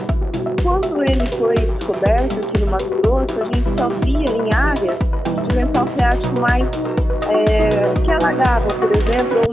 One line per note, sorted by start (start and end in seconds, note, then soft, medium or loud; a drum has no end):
0.00 0.31 B2 loud
0.00 0.31 G3 medium
0.00 0.31 E4 loud
0.00 1.22 F#4 loud
0.00 5.99 G4 medium
0.00 5.99 B4 medium
0.09 0.18 E5 loud
0.09 kick loud
0.09 closed hi-hat medium
0.21 0.29 E1 medium
0.21 0.27 G4 medium
0.33 0.41 E1 loud
0.33 1.66 B2 medium
0.33 1.66 G3 medium
0.33 1.66 E4 medium
0.33 0.43 E4 medium
0.33 closed hi-hat medium
0.33 open hi-hat loud
0.46 0.54 E1 medium
0.46 0.52 E5 medium
0.58 0.68 B4 medium
0.58 kick loud
0.58 snare loud
0.58 closed hi-hat medium
0.71 0.78 E1 medium
0.71 0.82 B4 medium
0.83 0.91 E1 loud
0.83 0.92 E5 loud
0.83 closed hi-hat medium
0.83 open hi-hat loud
0.95 1.03 E1 medium
0.95 1.01 G4 medium
1.07 1.17 E4 medium
1.07 kick loud
1.07 snare medium
1.07 closed hi-hat medium
1.14 snare medium
1.14 closed hi-hat medium
1.20 1.27 E1 medium
1.20 1.25 E5 medium
1.20 snare medium
1.20 closed hi-hat medium
1.26 snare medium
1.26 closed hi-hat medium
1.32 1.40 E1 loud
1.32 1.96 F#4 loud
1.32 1.41 B4 medium
1.32 closed hi-hat medium
1.32 open hi-hat loud
1.44 1.52 E1 medium
1.44 1.56 B4 medium
1.56 1.66 E5 loud
1.56 kick loud
1.56 snare loud
1.56 closed hi-hat medium
1.69 1.77 B1 medium
1.69 1.75 G4 medium
1.77 9.46 D#5 medium
1.81 1.89 B1 loud
1.81 1.91 E4 medium
1.81 closed hi-hat medium
1.81 open hi-hat loud
1.94 2.01 B1 medium
1.94 1.99 E5 medium
1.94 snare medium
2.06 2.70 G4 loud
2.06 2.15 B4 medium
2.06 kick loud
2.06 closed hi-hat medium
2.18 2.26 E1 medium
2.18 2.30 B4 medium
2.18 snare medium
2.30 2.38 E1 medium
2.30 3.63 B2 medium
2.30 3.63 G3 medium
2.30 3.63 E4 medium
2.30 2.40 E5 loud
2.30 closed hi-hat medium
2.30 open hi-hat loud
2.43 2.50 E1 medium
2.43 2.48 G4 medium
2.43 closed hi-hat soft
2.55 2.64 E4 medium
2.55 kick loud
2.55 snare loud
2.55 closed hi-hat medium
2.67 2.75 E2 medium
2.67 2.73 E5 medium
2.79 2.87 E1 medium
2.79 3.68 F#4 loud
2.79 2.89 B4 medium
2.79 closed hi-hat medium
2.79 open hi-hat loud
2.92 3.00 E1 medium
2.92 3.03 B4 medium
3.04 3.13 E5 loud
3.04 kick loud
3.04 closed hi-hat medium
3.16 3.24 B1 medium
3.16 3.22 G4 medium
3.29 3.36 B1 loud
3.29 3.38 E4 medium
3.29 closed hi-hat medium
3.29 open hi-hat loud
3.41 3.49 B1 medium
3.41 3.47 E5 medium
3.53 3.63 B4 medium
3.53 kick loud
3.53 snare loud
3.53 closed hi-hat medium
3.66 3.73 B1 medium
3.66 4.24 B2 loud
3.66 4.24 G3 medium
3.66 4.24 E4 loud
3.66 3.77 B4 medium
3.78 3.86 B1 loud
3.78 5.16 E4 loud
3.78 3.87 E5 loud
3.78 closed hi-hat medium
3.78 open hi-hat loud
3.90 3.98 B1 medium
3.90 3.96 G4 medium
3.90 snare soft
4.02 4.12 E4 medium
4.02 kick loud
4.02 closed hi-hat medium
4.15 4.23 E1 medium
4.15 4.20 E5 medium
4.27 4.35 E1 loud
4.27 5.23 B2 medium
4.27 5.23 G3 medium
4.27 5.23 E4 medium
4.27 4.36 B4 medium
4.27 closed hi-hat medium
4.27 open hi-hat loud
4.39 4.47 E1 medium
4.39 4.51 B4 medium
4.52 4.61 E5 loud
4.52 kick loud
4.52 snare loud
4.52 closed hi-hat medium
4.64 4.72 E1 medium
4.64 4.70 G4 medium
4.76 4.84 E1 loud
4.76 4.86 E4 medium
4.76 closed hi-hat medium
4.76 open hi-hat loud
4.89 4.96 E1 medium
4.89 4.94 E5 medium
4.89 snare soft
5.01 5.10 B4 medium
5.01 kick loud
5.01 closed hi-hat medium
5.13 5.21 E1 medium
5.13 5.25 B4 medium
5.25 5.33 E1 loud
5.25 5.72 B2 medium
5.25 5.72 E3 loud
5.25 5.72 G3 medium
5.25 5.89 D#4 loud
5.25 5.37 G5 medium
5.25 closed hi-hat medium
5.25 open hi-hat loud
5.38 5.45 E1 medium
5.38 5.43 E5 medium
5.50 5.62 B4 loud
5.50 kick loud
5.50 snare loud
5.50 closed hi-hat medium
5.62 5.70 E1 medium
5.62 5.72 E5 medium
5.74 5.82 E1 loud
5.74 5.86 B2 loud
5.74 5.86 G3 medium
5.74 5.86 E4 loud
5.74 5.84 F#4 medium
5.74 closed hi-hat medium
5.74 open hi-hat loud
5.87 5.95 E1 medium
5.87 5.96 E4 medium
5.87 snare soft
5.99 6.09 D#4 medium
5.99 6.63 F#4 loud
5.99 9.46 F#4 medium
5.99 kick loud
5.99 closed hi-hat medium
5.99 riser medium
6.11 6.19 E1 medium
6.11 9.46 B4 medium
6.11 6.17 D#5 medium
6.11 snare medium
6.24 6.32 E1 loud
6.24 7.56 B2 medium
6.24 7.56 F#3 medium
6.24 7.56 D#4 medium
6.24 6.33 B4 medium
6.24 closed hi-hat medium
6.24 open hi-hat loud
6.24 mid tom medium
6.36 6.44 E1 medium
6.36 6.48 B4 medium
6.36 closed hi-hat soft
6.48 6.58 D#5 loud
6.48 kick loud
6.48 snare loud
6.48 closed hi-hat medium
6.61 6.68 E2 medium
6.61 6.72 F#4 loud
6.73 6.81 E1 loud
6.73 6.82 D#4 medium
6.73 7.62 D#4 loud
6.73 closed hi-hat medium
6.73 open hi-hat loud
6.85 6.93 E1 medium
6.85 6.91 D#5 medium
6.85 mid tom medium
6.97 7.07 B4 medium
6.97 kick loud
6.97 closed hi-hat medium
7.10 7.18 E1 medium
7.10 7.21 B4 medium
7.22 7.30 E1 loud
7.22 7.31 D#5 loud
7.22 closed hi-hat medium
7.22 open hi-hat loud
7.34 7.42 E1 medium
7.34 7.46 F#4 loud
7.47 7.56 D#4 medium
7.47 kick loud
7.47 snare loud
7.47 closed hi-hat medium
7.47 mid tom medium
7.59 7.67 B1 medium
7.59 8.18 B2 loud
7.59 8.18 F#3 medium
7.59 8.18 D#4 loud
7.59 7.65 D#5 medium
7.71 7.79 B1 loud
7.71 9.09 F#4 loud
7.71 7.81 B4 medium
7.71 closed hi-hat medium
7.71 open hi-hat loud
7.84 7.91 B1 medium
7.84 7.95 B4 medium
7.84 snare soft
7.96 8.05 D#5 loud
7.96 kick loud
7.96 closed hi-hat medium
8.08 8.16 E1 medium
8.08 8.20 F#4 loud
8.08 mid tom medium
8.20 8.28 E1 loud
8.20 9.46 B2 medium
8.20 9.46 F#3 medium
8.20 8.30 D#4 medium
8.20 9.46 D#4 medium
8.20 closed hi-hat medium
8.20 open hi-hat loud
8.33 8.41 E1 medium
8.33 8.38 D#5 medium
8.45 8.54 B4 medium
8.45 kick loud
8.45 snare loud
8.45 closed hi-hat medium
8.57 8.65 E1 medium
8.57 8.69 B4 medium
8.69 8.77 E1 loud
8.69 8.79 D#5 loud
8.69 closed hi-hat medium
8.69 open hi-hat loud
8.69 mid tom medium
8.82 8.90 E1 medium
8.82 8.94 F#4 loud
8.94 9.04 D#4 medium
8.94 kick loud
8.94 snare medium
8.94 closed hi-hat medium
9.00 snare medium
9.00 closed hi-hat medium
9.07 9.14 E1 medium
9.07 9.12 D#5 medium
9.07 snare medium
9.07 closed hi-hat medium
9.13 snare medium
9.13 closed hi-hat medium
9.19 9.27 E1 loud
9.19 9.46 F#4 loud
9.19 9.28 B4 medium
9.19 closed hi-hat medium
9.19 open hi-hat loud
9.31 9.39 E1 medium
9.31 9.43 B4 medium
9.31 mid tom medium